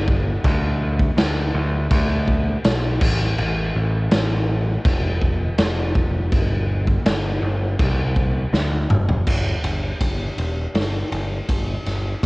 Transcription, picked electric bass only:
0.00 0.36 G1 medium
0.44 1.09 D2 loud
1.17 1.50 D2 medium
1.54 1.87 D2 loud
1.91 2.56 D2 medium
2.65 2.97 B1 medium
3.01 3.34 A1 medium
3.38 3.71 A1 medium
3.75 4.08 A1 medium
4.11 4.76 A1 medium
4.85 5.50 F1 medium
5.58 6.32 F1 loud
6.32 6.97 G1 loud
7.06 7.38 G1 loud
7.42 7.75 G1 loud
7.80 8.45 C2 medium
8.53 8.86 D2 loud
8.89 9.22 F#1 medium
9.27 9.54 G1 medium
9.64 9.91 G1 medium
10.01 10.28 G1 medium
10.38 10.65 E1 medium
10.74 11.02 G1 medium
11.12 11.39 G1 medium
11.49 11.76 G1 medium
11.86 12.14 G1 medium

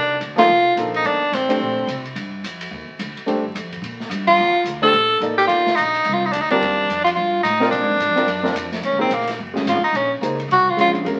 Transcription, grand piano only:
0.36 0.47 F3 medium
0.36 0.47 A#3 medium
0.36 0.48 D#4 medium
0.36 0.47 A4 medium
0.77 1.18 F3 medium
0.77 1.18 A#3 medium
0.77 1.19 D#4 soft
0.77 1.19 A4 medium
1.49 1.85 A3 medium
1.49 1.86 D4 medium
1.49 1.86 G4 medium
1.49 1.86 C5 medium
3.26 3.42 A3 medium
3.26 3.42 D4 medium
3.26 3.43 G4 medium
3.26 3.43 C5 medium
4.82 4.92 A3 medium
4.82 4.92 D4 medium
4.82 4.93 G4 medium
4.82 4.93 C5 medium
5.21 5.63 A#3 medium
5.21 5.63 D#4 medium
5.21 5.63 A4 medium
5.21 5.64 D5 medium
6.50 6.87 G3 medium
6.50 6.87 C4 medium
6.50 6.87 F4 medium
6.50 6.87 A#4 medium
7.60 7.97 C4 medium
7.60 7.98 F4 medium
7.60 7.98 A#4 medium
7.60 7.98 D5 medium
8.16 8.26 C4 medium
8.16 8.26 F4 medium
8.16 8.27 A#4 medium
8.16 8.27 D5 medium
8.43 8.53 C4 medium
8.43 8.54 F4 medium
8.43 8.54 A#4 medium
8.43 8.54 D5 medium
8.98 9.09 A#3 medium
8.98 9.09 D#4 medium
8.98 9.09 G#4 medium
8.98 9.10 C5 medium
9.54 9.64 G#3 medium
9.54 9.65 C#4 medium
9.54 9.65 F#4 medium
9.54 9.65 G#4 medium
10.21 10.37 A#3 medium
10.21 10.37 D#4 medium
10.21 10.38 G#4 soft
10.21 10.38 C5 medium
10.77 10.93 G#3 medium
10.77 10.93 C#4 soft
10.77 10.94 F#4 medium
10.77 10.94 C#5 medium
11.05 11.19 G#3 medium
11.05 11.19 C#4 medium
11.05 11.19 F#4 soft
11.05 11.19 A#4 medium

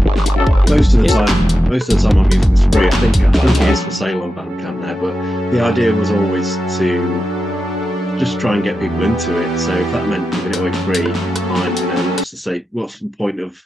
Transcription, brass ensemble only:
0.37 0.46 C#4 medium
0.37 0.46 F#4 medium
0.37 0.46 A4 loud
1.08 1.14 C#4 loud
1.08 1.14 F#4 medium
1.08 1.14 A4 loud
2.73 2.83 C#4 medium
2.73 2.83 F#4 medium
2.73 2.83 A4 medium
3.66 3.74 C#4 medium
3.66 3.74 F#4 medium
3.66 3.74 A4 loud

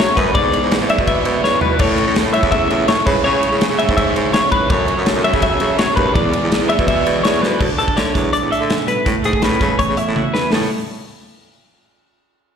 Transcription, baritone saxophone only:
0.17 0.36 F#2 loud
0.35 0.57 G#2 loud
0.62 0.77 G#2 medium
0.81 0.95 G#2 medium
0.98 1.21 B2 medium
1.25 1.40 B2 loud
1.43 1.60 C#3 medium
1.61 1.81 B2 medium
1.80 2.02 A2 loud
2.07 2.22 A2 medium
2.25 2.40 A2 medium
2.43 2.66 E2 medium
2.70 2.85 E2 loud
2.88 2.96 A2 medium
3.07 3.14 C#3 loud
3.24 3.47 C#3 loud
3.52 3.67 C#3 medium
3.70 3.85 C#3 medium
3.89 4.11 G#2 loud
4.16 4.31 G#2 loud
4.34 4.41 C#3 medium
4.70 4.93 F#2 loud
4.97 5.12 F#2 medium
5.15 5.30 F#2 medium
5.34 5.56 C#3 loud
5.60 5.76 C#3 loud
5.79 5.86 F#3 medium
5.97 6.17 D#2 loud
6.16 6.38 E2 medium
6.43 6.58 E2 medium
6.60 6.75 E2 medium
6.79 7.01 B2 medium
7.06 7.21 B2 loud
7.24 7.40 E2 medium
7.42 7.59 D2 medium
7.61 7.68 D2 loud
7.78 7.86 C#2 medium
7.96 8.12 D3 medium
8.15 8.30 E2 loud
8.42 8.50 E2 medium
8.60 8.76 D3 medium
9.07 9.14 A2 loud
9.25 9.32 G#2 medium
9.43 9.58 A2 medium
9.61 9.76 C#3 medium
9.89 9.96 C#3 medium
10.08 10.22 A2 medium
10.53 10.70 A2 medium

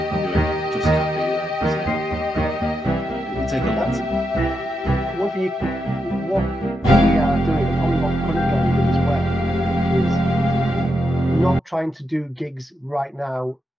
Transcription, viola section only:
0.11 0.19 G3 soft
0.35 0.59 D#3 medium
0.86 1.09 D#3 medium
1.61 1.84 D#3 soft
1.86 1.94 A#3 soft
2.11 2.19 G3 soft
2.35 2.59 D#3 soft
2.60 2.68 A#3 soft
2.84 3.08 E3 soft
3.09 3.17 A#3 soft
3.35 3.43 G3 soft
3.60 3.84 E3 soft
3.86 3.94 A#3 soft
4.10 4.18 G3 soft
4.35 4.59 E3 soft
4.85 5.09 E3 soft
5.61 5.84 E3 soft
5.85 5.93 A#3 soft
6.10 6.18 G3 soft
6.36 6.59 E3 soft
6.61 6.69 A#3 soft
6.86 10.82 G#3 medium
10.85 11.60 G#3 medium

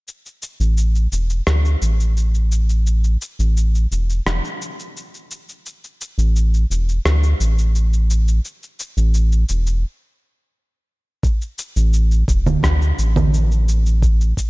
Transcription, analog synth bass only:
0.60 1.07 A1 medium
1.12 1.41 E1 medium
1.47 1.76 D2 medium
1.82 3.17 A1 medium
3.39 3.87 A1 medium
3.91 4.20 E1 medium
4.26 4.41 E1 medium
6.18 6.65 A1 medium
6.70 6.99 E1 medium
7.05 7.34 D2 medium
7.40 8.40 A1 medium
8.97 9.45 A1 loud
9.50 9.84 E1 medium
11.76 12.24 A1 medium
12.28 12.58 E1 medium
12.63 12.92 D2 medium
12.99 14.33 A1 medium

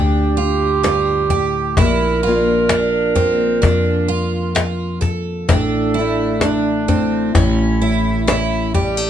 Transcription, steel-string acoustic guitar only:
0.00 0.84 G2 medium
0.00 1.36 A#3 medium
0.00 2.27 D4 medium
0.00 1.73 G4 medium
0.85 1.31 G2 medium
1.33 1.79 A2 medium
1.80 5.45 A#2 medium
2.27 3.19 A#3 medium
2.27 2.72 D4 medium
2.27 3.64 F4 medium
2.73 5.46 D4 medium
3.20 5.46 A#3 medium
3.65 5.45 F4 medium
5.51 7.33 A2 medium
5.99 6.88 A3 medium
5.99 6.43 D4 medium
5.99 7.81 E4 medium
6.44 7.31 D4 medium
6.90 7.30 A3 medium
7.34 9.10 A2 medium
7.82 8.74 A3 medium
7.82 8.28 C#4 medium
7.82 9.10 E4 medium
8.29 9.10 C#4 medium
8.75 8.97 G3 medium
8.97 9.10 A3 soft

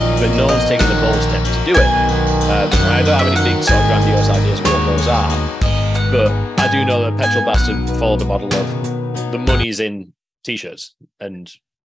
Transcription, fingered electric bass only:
0.00 0.65 A#1 medium
0.81 1.61 A#1 medium
1.77 2.57 B1 medium
2.73 3.53 F#2 medium
3.69 4.49 G#1 medium
4.65 5.45 D#2 medium
5.61 6.42 G#1 medium
6.58 7.38 G#2 medium
7.54 8.34 B1 medium
8.51 9.31 B2 medium
9.48 9.64 G#1 medium

